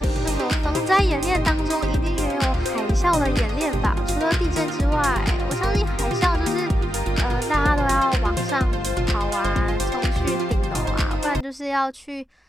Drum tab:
CC |x---------------|----------------|----------------|----------------|
HH |xxoxxxoxxxoxxxox|xxoxxxoxxxoxxxox|xxoxxxoxxxoxxxox|xxoxxxoxxxoxxxox|
CP |----x-------x---|----x-------x---|----x-------x---|----x-------x---|
T2 |-o----o----o----|o----o----o----o|----o----o----o-|---o----o----o--|
BD |o---o---o---o---|o---o---o---o---|o---o---o---o---|o---o---o---o---|

CC |----------------|----------------|
HH |xxoxxxoxxxoxxxox|xxoxxxoxxxoxxxox|
CP |----x-------x---|----x-------x---|
T2 |-o----o----o----|o----o----o----o|
BD |o---o---o---o---|o---o---o---o---|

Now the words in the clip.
那么防灾演练当中一定也有海啸的演练吧？除了地震之外，我相信海啸就是，呃，大家都要往上跑啊，冲去顶楼啊，不然就是要去